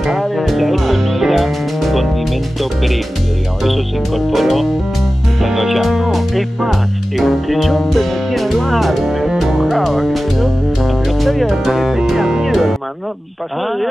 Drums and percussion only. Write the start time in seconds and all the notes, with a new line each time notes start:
0.04 ride
0.48 hi-hat pedal, ride
0.78 kick, crash
1.38 hi-hat pedal, ride
1.52 snare
1.67 snare
1.82 snare, ride
2.11 kick
2.27 hi-hat pedal, ride
2.42 snare
2.56 snare, ride
2.71 ride
2.86 snare
3.01 snare
3.16 hi-hat pedal, ride
3.45 ride
3.60 ride
4.05 hi-hat pedal, ride
4.35 snare, ride
4.50 ride
4.80 kick
4.95 hi-hat pedal, ride
5.24 kick, crash
5.83 hi-hat pedal, ride
6.14 snare, ride
6.28 ride
6.73 hi-hat pedal, ride
7.03 ride
7.18 ride
7.62 hi-hat pedal, ride
7.92 kick, crash
8.36 snare
8.51 hi-hat pedal, ride
8.81 snare
8.96 ride
9.41 hi-hat pedal, ride
9.71 ride
9.86 ride
10.15 snare
10.30 hi-hat pedal, ride
10.75 ride
11.05 ride
11.20 snare, hi-hat pedal
11.49 kick, ride
11.65 ride
12.09 hi-hat pedal, ride
12.54 ride